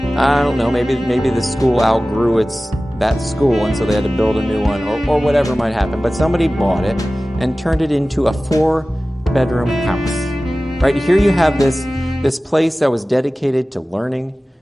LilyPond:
<<
  \new Staff \with { instrumentName = "Cello" } { \time 4/4 \key d \dorian \tempo 4 = 78 c'2. r4 | r8 e'16 d'16 c'4 d'8 b8 a8 g8~ | g2~ g8 r4. | r8 e'16 d'8. c'8 d'4 c'4 | }
  \new Staff \with { instrumentName = "Grand piano" } { \time 4/4 \key d \dorian <g c' d' f'>4. <g c' d' a'>8. <g c' d' a'>4.~ <g c' d' a'>16 | <f a d' e'>8 <f a d' f'>2 r4 <g a c' f'>8~ | <g a c' f'>8 <g a c' f'>2 r4. | <f a d' e'>8 <f a d' f'>2 r4. | }
  \new Staff \with { instrumentName = "Grand piano" } { \clef bass \time 4/4 \key d \dorian c4. r2 r8 | c4. r2 c8~ | c4 r2. | c4. r2 r8 | }
  \new Staff \with { instrumentName = "Fingered electric bass" } { \clef bass \time 4/4 \key d \dorian c,4. g,,8 c,4. b,,8 | c,8. b,,16 c,4. c,4 c,8 | c,8. a,,16 c,4. c,4 b,,8 | c,8. b,,16 c,4. c,4 f,,8 | }
  \new DrumStaff \with { instrumentName = "Drums" } \drummode { \time 4/4 r4 r4 sn16 sn8 tommh16 toml8 tomfh16 tomfh16 | <cymc bd tomfh>8. tomfh16 sn8 tomfh8 <bd tomfh>8 bd16 tomfh16 sn8 bd8 | tomfh8. tomfh16 sn8 tomfh8 <bd tomfh>8. tomfh16 sn4 | <bd tomfh>8. tomfh16 sn8 tomfh8 <bd tomfh>8 bd16 tomfh16 sn4 | }
>>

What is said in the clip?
I don't know, maybe maybe the school outgrew its that school, and so they had to build a new one, or, or whatever might happen. But somebody bought it and turned it into a four bedroom house. Right? Here you have this, this place that was dedicated to learning,